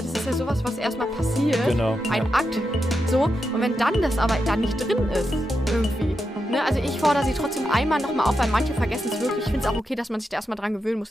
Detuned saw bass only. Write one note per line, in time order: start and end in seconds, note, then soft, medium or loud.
0.00 0.39 E2 medium
0.50 0.60 A2 loud
1.19 1.72 A2 loud
1.70 1.81 A1 loud
2.74 3.15 E2 medium
3.25 3.36 A2 medium
3.94 4.53 A1 medium
4.63 4.74 A1 medium
4.98 5.39 F1 loud
5.50 5.90 C2 medium
6.01 6.12 F2 medium
6.70 7.24 F2 loud
7.22 7.32 F1 loud
8.25 8.66 C2 medium
8.77 8.88 F2 medium
9.46 9.79 F1 medium